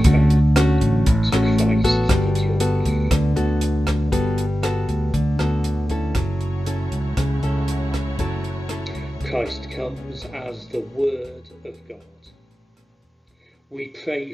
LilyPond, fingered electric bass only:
\new Staff \with { instrumentName = "Fingered electric bass" } { \clef bass \time 4/4 \key fis \phrygian \tempo 4 = 118 d,4. a,,8 a,,8 a,,4. | g,,4. d,8 d,8 d,4. | g,,4. d,8 d,8 d,4. | fis,,4. cis,8 cis,8 cis,4. |
fis,,4. cis,8 cis,8 cis,4. | a,,4. e,8 e,8 e,4. | a,,4. e,8 e,8 e,4. | }